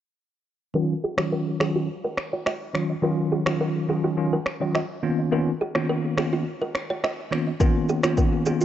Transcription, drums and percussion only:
1.18 finger snap medium
1.18 cross-stick loud
1.60 finger snap medium
1.60 cross-stick medium
2.17 finger snap medium
2.17 cross-stick medium
2.46 finger snap medium
2.46 cross-stick medium
2.75 finger snap medium
2.75 cross-stick medium
3.46 finger snap medium
3.46 cross-stick loud
4.46 finger snap medium
4.46 cross-stick medium
4.75 finger snap medium
4.75 cross-stick medium
5.75 finger snap medium
5.75 cross-stick loud
6.17 finger snap medium
6.17 cross-stick loud
6.75 finger snap medium
6.75 cross-stick medium
7.04 finger snap medium
7.04 cross-stick medium
7.32 finger snap medium
7.32 cross-stick medium
7.60 kick loud
7.60 shaker medium
7.89 shaker soft
8.04 finger snap medium
8.04 cross-stick loud
8.04 shaker medium
8.17 kick medium
8.17 shaker medium
8.46 shaker medium
8.61 shaker medium

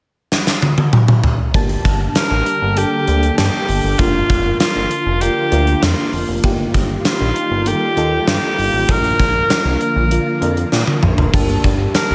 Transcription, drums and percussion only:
0.32 snare medium
0.47 snare medium
0.62 high tom medium
0.78 high tom medium
0.93 mid tom medium
1.08 mid tom medium
1.24 floor tom loud
1.54 kick loud
1.54 closed hi-hat medium
1.69 closed hi-hat medium
1.85 kick medium
1.85 closed hi-hat medium
2.15 snare loud
2.15 closed hi-hat medium
2.46 closed hi-hat medium
2.77 closed hi-hat medium
3.07 closed hi-hat medium
3.23 closed hi-hat soft
3.38 snare loud
3.38 closed hi-hat medium
3.69 open hi-hat medium
3.99 kick loud
3.99 closed hi-hat medium
4.30 kick medium
4.30 closed hi-hat medium
4.60 snare loud
4.60 closed hi-hat medium
4.91 closed hi-hat medium
5.21 closed hi-hat loud
5.52 closed hi-hat medium
5.67 closed hi-hat soft
5.83 snare loud
5.83 closed hi-hat medium
6.13 open hi-hat medium
6.44 kick loud
6.44 closed hi-hat medium
6.74 kick medium
6.74 closed hi-hat medium
7.05 snare loud
7.05 closed hi-hat medium
7.36 closed hi-hat medium
7.66 closed hi-hat medium
7.97 closed hi-hat medium
8.28 snare loud
8.28 closed hi-hat medium
8.58 open hi-hat medium
8.89 kick loud
8.89 closed hi-hat medium
9.04 closed hi-hat soft
9.19 kick medium
9.19 closed hi-hat medium
9.50 snare loud
9.50 closed hi-hat medium
9.81 closed hi-hat medium
10.11 closed hi-hat medium
10.42 closed hi-hat medium
10.57 closed hi-hat soft
10.72 snare medium
10.87 high tom medium
11.03 mid tom medium
11.18 floor tom medium
11.34 kick loud
11.34 splash medium
11.48 closed hi-hat soft
11.64 kick medium
11.64 closed hi-hat medium
11.95 snare loud
11.95 closed hi-hat medium

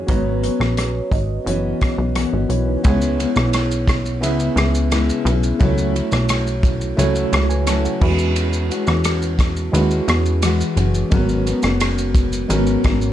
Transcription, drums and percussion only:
0.08 kick loud
0.08 closed hi-hat medium
0.44 closed hi-hat soft
0.61 cross-stick medium
0.77 cross-stick medium
0.77 closed hi-hat medium
1.11 kick medium
1.11 closed hi-hat soft
1.47 closed hi-hat medium
1.81 kick medium
1.81 cross-stick medium
1.81 closed hi-hat soft
2.15 cross-stick medium
2.15 closed hi-hat medium
2.50 closed hi-hat soft
2.85 kick loud
2.85 ride medium
2.85 shaker medium
3.02 shaker medium
3.20 ride soft
3.20 shaker medium
3.36 cross-stick medium
3.36 shaker soft
3.53 cross-stick medium
3.53 ride medium
3.53 shaker medium
3.71 shaker medium
3.88 kick medium
3.88 cross-stick loud
3.88 ride soft
3.88 shaker medium
4.06 shaker soft
4.23 ride medium
4.23 shaker medium
4.40 shaker soft
4.57 cross-stick loud
4.57 ride soft
4.57 shaker medium
4.75 shaker soft
4.92 cross-stick medium
4.92 ride medium
4.92 shaker medium
5.10 shaker medium
5.26 ride soft
5.26 shaker medium
5.43 shaker medium
5.61 kick loud
5.61 ride medium
5.61 shaker medium
5.78 shaker medium
5.96 ride soft
5.96 shaker medium
6.12 cross-stick medium
6.12 shaker medium
6.29 cross-stick medium
6.29 ride medium
6.29 shaker medium
6.47 shaker soft
6.63 kick loud
6.63 ride soft
6.63 shaker medium
6.81 shaker soft
6.99 ride medium
6.99 shaker medium
7.15 shaker soft
7.33 cross-stick loud
7.33 ride soft
7.33 shaker medium
7.50 shaker soft
7.67 cross-stick medium
7.67 ride medium
7.67 shaker medium
7.85 shaker medium
8.01 kick loud
8.01 crash medium
8.19 shaker medium
8.36 ride medium
8.36 shaker medium
8.53 shaker medium
8.71 ride soft
8.71 shaker medium
8.87 cross-stick medium
8.87 shaker soft
9.04 cross-stick medium
9.04 ride medium
9.04 shaker medium
9.22 shaker medium
9.39 kick loud
9.39 cross-stick loud
9.39 ride medium
9.39 shaker medium
9.57 shaker medium
9.75 ride medium
9.75 shaker medium
9.91 shaker soft
10.08 cross-stick loud
10.08 ride soft
10.08 shaker medium
10.26 shaker soft
10.42 cross-stick medium
10.42 ride medium
10.42 shaker medium
10.61 shaker medium
10.77 ride soft
10.77 shaker medium
10.94 shaker medium
11.12 kick loud
11.12 ride medium
11.12 shaker medium
11.29 shaker medium
11.47 ride soft
11.47 shaker medium
11.63 cross-stick medium
11.63 shaker soft
11.80 cross-stick medium
11.80 ride medium
11.80 shaker medium
11.98 shaker medium
12.15 kick loud
12.15 ride soft
12.15 shaker medium
12.33 shaker medium
12.50 ride medium
12.50 shaker medium
12.67 shaker soft
12.84 kick medium
12.84 cross-stick loud
12.84 ride soft
12.84 shaker medium
13.02 shaker soft

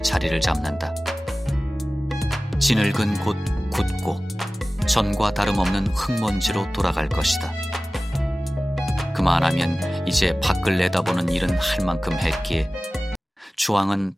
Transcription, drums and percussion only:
0.13 kick medium
0.13 closed hi-hat medium
0.44 kick loud
0.44 cross-stick medium
0.55 closed hi-hat medium
0.65 closed hi-hat medium
0.97 closed hi-hat medium
1.07 clap loud
1.07 closed hi-hat medium
1.17 closed hi-hat medium
1.28 cross-stick medium
1.28 clap medium
1.28 open hi-hat medium
1.49 kick loud
1.49 closed hi-hat medium
1.80 closed hi-hat medium
2.11 cross-stick loud
2.22 kick medium
2.22 closed hi-hat medium
2.32 clap loud
2.32 closed hi-hat medium
2.53 kick loud
2.84 closed hi-hat medium
2.94 cross-stick medium
2.94 closed hi-hat medium
3.15 closed hi-hat medium
3.47 kick loud
3.47 closed hi-hat medium
3.78 kick loud
3.78 cross-stick loud
3.88 closed hi-hat medium
3.99 closed hi-hat medium
4.30 closed hi-hat medium
4.40 clap loud
4.40 closed hi-hat medium
4.47 closed hi-hat medium
4.54 closed hi-hat medium
4.61 cross-stick loud
4.61 open hi-hat medium
4.82 kick loud
4.82 closed hi-hat medium
5.13 closed hi-hat medium
5.44 cross-stick loud
5.55 kick medium
5.55 closed hi-hat medium
5.65 clap loud
5.65 closed hi-hat medium
5.86 kick medium
6.17 closed hi-hat medium
6.28 cross-stick medium
6.28 closed hi-hat medium
6.49 closed hi-hat medium
6.80 kick medium
6.80 closed hi-hat medium
7.11 kick loud
7.11 cross-stick medium
7.22 closed hi-hat medium
7.32 closed hi-hat medium
7.63 closed hi-hat medium
7.74 clap loud
7.74 closed hi-hat medium
7.84 closed hi-hat medium
7.94 cross-stick loud
7.94 clap medium
7.94 open hi-hat medium
8.15 kick loud
8.15 closed hi-hat medium
8.47 closed hi-hat medium
8.78 cross-stick medium
8.88 kick medium
8.88 closed hi-hat medium
8.99 clap loud
8.99 closed hi-hat medium
9.19 kick medium
9.51 closed hi-hat medium
9.61 cross-stick medium
9.61 closed hi-hat medium
9.82 closed hi-hat medium
10.13 kick medium
10.13 closed hi-hat medium
10.44 kick loud
10.44 cross-stick loud
10.55 closed hi-hat medium
10.65 closed hi-hat medium
10.97 closed hi-hat medium
11.07 clap loud
11.07 closed hi-hat medium
11.14 closed hi-hat medium
11.21 closed hi-hat medium
11.28 cross-stick medium
11.28 open hi-hat medium
11.49 kick loud
11.49 closed hi-hat medium
11.80 closed hi-hat medium
12.11 cross-stick loud
12.22 kick medium
12.22 closed hi-hat medium
12.32 clap loud
12.32 closed hi-hat medium
12.53 kick loud
12.84 closed hi-hat medium
12.94 cross-stick medium
12.94 closed hi-hat medium

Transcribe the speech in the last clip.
자리를 잡는다. 진흙은 곧 굳고 전과 다름없는 흙먼지로 돌아갈 것이다. 그만하면 이제 밖을 내다보는 일은 할 만큼 했기에 주왕은